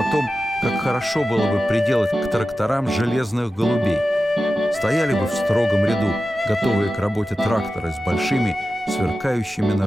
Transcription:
0.00 0.29 A5 loud
0.05 0.15 G3 medium
0.05 0.15 B3 soft
0.05 0.15 E4 medium
0.05 0.14 G4 medium
0.27 1.03 G5 loud
0.63 0.74 G3 medium
0.63 0.74 B3 medium
0.63 0.74 E4 medium
0.63 0.74 G4 medium
0.82 0.91 G3 soft
0.82 0.90 B3 soft
0.82 0.90 E4 medium
0.82 0.90 G4 medium
1.01 1.40 E5 medium
1.37 1.49 G3 medium
1.37 1.49 B3 medium
1.37 1.49 E4 medium
1.37 1.49 G4 medium
1.37 2.88 D5 medium
1.56 1.66 G3 soft
1.56 1.65 B3 soft
1.56 1.65 E4 medium
1.56 1.65 G4 medium
2.12 2.24 F#3 medium
2.12 2.24 A3 medium
2.12 2.24 D4 medium
2.12 2.25 F#4 medium
2.32 2.41 F#3 medium
2.32 2.41 A3 medium
2.32 2.41 D4 medium
2.32 2.40 F#4 medium
2.87 2.99 F#3 medium
2.87 2.99 A3 medium
2.87 2.99 D4 medium
2.87 2.99 F#4 medium
3.07 3.16 F#3 medium
3.07 3.16 A3 medium
3.07 3.15 D4 medium
3.07 3.15 F#4 medium
3.62 3.74 F#3 medium
3.62 3.74 A3 medium
3.62 3.74 D4 medium
3.62 3.75 F#4 loud
3.62 4.76 D5 medium
3.81 3.91 F#3 soft
3.81 3.91 A3 soft
3.81 3.90 D4 medium
3.81 3.90 F#4 medium
4.37 4.49 F#3 medium
4.37 4.49 A3 medium
4.37 4.49 D4 medium
4.37 4.49 F#4 medium
4.56 4.66 F#3 medium
4.56 4.65 A3 medium
4.56 4.65 D4 medium
4.56 4.65 F#4 medium
4.74 5.14 E5 loud
5.12 5.24 G3 medium
5.12 5.24 B3 medium
5.12 5.24 E4 medium
5.12 5.24 G4 medium
5.12 5.21 D5 medium
5.19 5.29 C5 medium
5.28 5.40 E4 medium
5.28 5.40 G4 medium
5.28 5.90 D5 medium
5.33 5.41 G3 soft
5.33 5.41 B3 medium
5.87 5.99 G3 medium
5.87 5.99 B3 medium
5.87 5.99 E4 medium
5.87 6.00 G4 medium
5.87 7.38 E5 loud
6.06 6.16 G3 medium
6.06 6.16 B3 medium
6.06 6.15 E4 medium
6.06 6.15 G4 medium
6.62 6.74 G3 medium
6.62 6.75 B3 medium
6.62 6.75 E4 medium
6.62 6.75 G4 medium
6.81 6.91 G3 soft
6.81 6.91 B3 soft
6.81 6.90 E4 medium
6.81 6.90 G4 medium
7.38 7.50 G3 medium
7.38 7.50 B3 medium
7.38 7.50 E4 medium
7.38 7.50 G4 medium
7.38 7.45 E5 medium
7.56 7.66 G3 medium
7.56 7.66 B3 medium
7.56 7.66 E4 medium
7.56 7.65 G4 medium
7.56 9.85 F#5 loud
8.11 8.24 F#3 medium
8.11 8.24 A3 medium
8.11 8.24 D4 medium
8.11 8.24 F#4 medium
8.31 8.41 F#3 medium
8.31 8.41 A3 medium
8.31 8.41 D4 medium
8.31 8.40 F#4 medium
8.87 8.99 F#3 medium
8.87 8.99 A3 medium
8.87 9.00 D4 medium
8.87 9.00 F#4 medium
9.06 9.16 F#3 soft
9.06 9.16 A3 medium
9.06 9.16 D4 medium
9.06 9.15 F#4 medium
9.62 9.74 F#3 medium
9.62 9.74 A3 medium
9.62 9.75 D4 medium
9.62 9.75 F#4 medium
9.82 9.85 A3 medium
9.82 9.85 D4 medium
9.82 9.85 F#4 medium

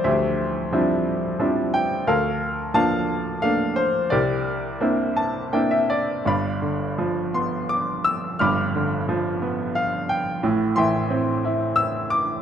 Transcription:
0.00 2.08 E3 soft
0.00 0.73 F3 soft
0.00 0.72 G3 soft
0.00 0.73 C4 soft
0.00 0.73 D4 soft
0.00 0.73 E4 soft
0.00 0.06 C5 medium
0.00 2.09 D5 medium
0.00 0.04 E5 medium
0.00 2.07 F5 medium
0.04 2.03 D2 medium
0.04 1.03 G4 soft
0.04 1.03 C5 soft
0.04 0.69 E5 medium
0.72 1.38 F3 soft
0.72 1.38 G3 soft
0.72 1.38 C4 soft
0.72 1.38 D4 soft
0.72 1.38 E4 soft
1.39 2.04 F3 soft
1.39 2.05 G3 soft
1.39 2.05 C4 soft
1.39 2.05 D4 soft
1.39 2.05 E4 soft
1.74 2.08 G5 medium
2.07 4.09 D2 medium
2.07 3.05 A4 medium
2.07 3.05 A#4 medium
2.07 2.73 F5 medium
2.74 3.41 F3 soft
2.74 3.41 A#3 soft
2.74 3.42 D4 medium
2.74 3.41 F5 medium
2.74 3.46 A5 medium
3.42 4.10 A3 soft
3.42 4.10 A#3 soft
3.42 4.11 D4 medium
3.42 3.79 F5 medium
3.76 4.12 C5 medium
4.10 6.22 C2 medium
4.10 5.49 G4 soft
4.10 5.49 A#4 medium
4.10 5.48 D5 medium
4.81 5.51 A#3 medium
4.81 5.51 C4 soft
4.81 5.51 D4 soft
4.81 5.51 E4 medium
5.16 5.51 A5 medium
5.53 6.24 A#3 soft
5.53 6.24 C4 soft
5.53 6.24 D4 soft
5.53 6.24 E4 medium
5.53 5.70 G5 medium
5.71 5.88 E5 medium
5.90 6.24 D5 medium
6.25 8.36 G1 soft
6.25 8.36 G2 medium
6.25 7.31 D5 soft
6.25 7.31 F5 soft
6.25 7.38 B5 medium
6.62 8.01 D3 soft
6.98 8.36 F3 medium
7.34 8.71 B3 soft
7.34 7.68 C6 medium
7.69 8.06 D6 medium
8.04 8.41 E6 loud
8.39 10.39 G1 medium
8.39 10.39 G2 medium
8.39 9.39 B5 medium
8.39 9.39 D6 medium
8.39 9.04 F6 medium
8.76 10.06 D3 medium
9.09 10.39 F3 medium
9.42 10.40 B3 soft
9.75 10.07 F5 medium
10.09 10.41 G5 medium
10.43 12.41 A1 medium
10.43 12.41 A2 medium
10.76 12.08 E3 medium
10.76 11.75 E5 medium
10.76 11.75 G5 medium
10.76 11.74 C6 medium
11.10 12.41 C4 medium
11.45 12.41 E4 soft
11.76 12.12 E6 loud
12.10 12.41 D6 medium

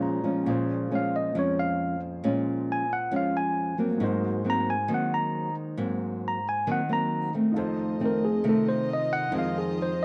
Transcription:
0.00 0.42 A#2 medium
0.00 0.44 A#2 medium
0.00 0.20 F3 medium
0.00 0.20 G#3 medium
0.00 0.21 C#4 medium
0.00 0.44 C#4 soft
0.00 0.45 F4 soft
0.00 0.45 G#4 medium
0.00 0.46 C5 medium
0.00 0.43 A#5 medium
0.24 0.87 F3 medium
0.24 0.87 G#3 medium
0.24 0.87 C#4 medium
0.44 3.96 A#2 medium
0.44 1.33 A#2 medium
0.44 3.96 C#4 soft
0.44 3.97 F4 soft
0.48 3.98 G#4 soft
0.48 3.99 C5 medium
0.91 1.32 F3 medium
0.91 1.32 G#3 soft
0.91 1.32 C#4 medium
0.95 1.15 F5 medium
1.16 1.36 D#5 medium
1.35 2.22 F2 medium
1.35 1.95 F3 soft
1.35 1.95 G#3 soft
1.35 1.95 C#4 soft
1.35 1.59 C#5 medium
1.59 2.00 F5 medium
2.24 3.10 A#2 medium
2.24 2.84 F3 soft
2.24 2.84 G#3 soft
2.24 2.84 C#4 medium
2.72 2.92 G#5 medium
2.93 3.13 F#5 medium
3.11 3.98 F2 medium
3.11 3.75 F3 medium
3.11 3.75 G#3 medium
3.11 3.75 C#4 medium
3.16 3.36 F5 medium
3.37 3.77 G#5 medium
3.78 4.41 F#3 medium
3.78 4.42 A#3 medium
3.78 4.42 C4 medium
3.98 4.87 G#2 medium
3.98 7.50 G#3 medium
3.98 7.50 D#4 medium
3.98 7.51 F#4 soft
4.03 7.52 A#4 medium
4.03 7.53 C5 medium
4.44 4.73 F#3 medium
4.44 4.74 A#3 medium
4.44 4.74 C4 medium
4.50 4.69 A#5 medium
4.70 4.90 G#5 medium
4.88 5.75 D#3 medium
4.88 5.49 F#3 soft
4.88 5.49 A#3 medium
4.88 5.49 C4 medium
4.94 5.14 F#5 medium
5.14 5.54 A#5 medium
5.77 6.64 G#2 medium
5.77 6.38 F#3 medium
5.77 6.38 A#3 soft
5.77 6.38 C4 medium
6.28 6.47 A#5 medium
6.49 6.68 G#5 medium
6.67 7.33 D#3 medium
6.67 6.80 F#3 medium
6.67 6.80 A#3 soft
6.67 6.80 C4 medium
6.72 6.91 F#5 medium
6.89 7.30 F#3 medium
6.89 7.30 A#3 medium
6.89 7.30 C4 medium
6.89 7.32 A#5 medium
7.34 7.97 D#3 medium
7.34 7.97 A3 medium
7.34 7.97 C4 medium
7.52 9.27 D#4 medium
7.52 9.28 F4 soft
7.56 8.42 F2 medium
7.56 9.31 A3 medium
7.56 10.05 F4 medium
7.56 9.29 A4 soft
7.56 9.30 C5 medium
7.56 10.05 D#5 medium
8.00 8.28 D#3 medium
8.00 8.29 A3 medium
8.00 8.29 C4 medium
8.06 8.24 A#4 medium
8.25 8.45 G#4 medium
8.44 9.30 C3 medium
8.44 9.29 D#3 soft
8.44 9.29 A3 medium
8.44 9.30 C4 medium
8.49 8.68 A4 medium
8.69 8.89 C5 medium
8.93 9.12 D#5 medium
9.13 9.33 F#5 loud
9.29 10.05 F2 medium
9.29 9.92 D#3 soft
9.29 10.05 F3 soft
9.29 10.05 F3 medium
9.29 9.92 G#3 soft
9.29 10.05 D#4 soft
9.29 10.05 F4 soft
9.33 9.92 C4 medium
9.33 10.05 G#4 soft
9.33 10.05 C5 medium
9.38 9.57 F5 medium
9.58 9.78 G#4 medium
9.82 10.01 C5 medium

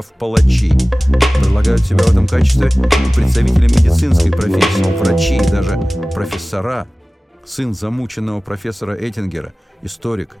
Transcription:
0.37 0.99 B1 loud
0.37 kick loud
0.37 closed hi-hat medium
0.58 closed hi-hat medium
0.71 kick medium
0.80 closed hi-hat medium
0.92 cross-stick medium
1.01 1.60 C2 medium
1.01 closed hi-hat medium
1.14 cross-stick medium
1.22 snare loud
1.22 clap loud
1.22 closed hi-hat medium
1.35 cross-stick medium
1.35 closed hi-hat soft
1.43 closed hi-hat medium
1.60 1.84 B1 medium
1.65 closed hi-hat medium
1.77 closed hi-hat soft
1.86 2.48 F#2 loud
1.99 cross-stick medium
1.99 closed hi-hat medium
2.03 closed hi-hat medium
2.07 kick loud
2.07 closed hi-hat medium
2.28 closed hi-hat medium
2.41 kick medium
2.49 2.91 B1 loud
2.49 closed hi-hat medium
2.62 cross-stick medium
2.71 closed hi-hat medium
2.84 cross-stick medium
2.92 3.33 C2 loud
2.92 snare loud
2.92 clap medium
2.92 closed hi-hat medium
3.05 closed hi-hat soft
3.14 closed hi-hat medium
3.35 3.76 B1 loud
3.35 closed hi-hat medium
3.48 closed hi-hat soft
3.56 kick loud
3.69 closed hi-hat medium
3.73 closed hi-hat medium
3.77 4.40 E2 loud
3.77 7.14 E4 medium
3.77 7.14 G4 medium
3.77 7.14 B4 loud
3.77 kick loud
3.77 closed hi-hat medium
3.99 closed hi-hat medium
4.11 kick medium
4.20 closed hi-hat medium
4.33 cross-stick medium
4.41 5.00 F#2 medium
4.41 closed hi-hat medium
4.54 cross-stick medium
4.62 snare loud
4.62 clap medium
4.62 closed hi-hat medium
4.75 cross-stick medium
4.75 closed hi-hat soft
4.84 closed hi-hat medium
5.00 5.25 F2 medium
5.05 closed hi-hat medium
5.18 closed hi-hat soft
5.26 5.70 B1 loud
5.39 cross-stick medium
5.39 closed hi-hat medium
5.43 closed hi-hat medium
5.47 kick loud
5.47 closed hi-hat medium
5.69 5.89 A#1 loud
5.69 closed hi-hat soft
5.82 kick medium
5.90 6.31 E2 loud
5.90 closed hi-hat medium
6.03 cross-stick medium
6.11 closed hi-hat medium
6.24 cross-stick medium
6.32 7.16 E2 loud
6.32 snare loud
6.32 clap medium
6.32 closed hi-hat medium
6.45 closed hi-hat soft
6.54 closed hi-hat medium
6.75 closed hi-hat medium
6.88 kick medium
6.88 closed hi-hat soft
6.96 kick loud
7.09 closed hi-hat soft
7.13 closed hi-hat medium

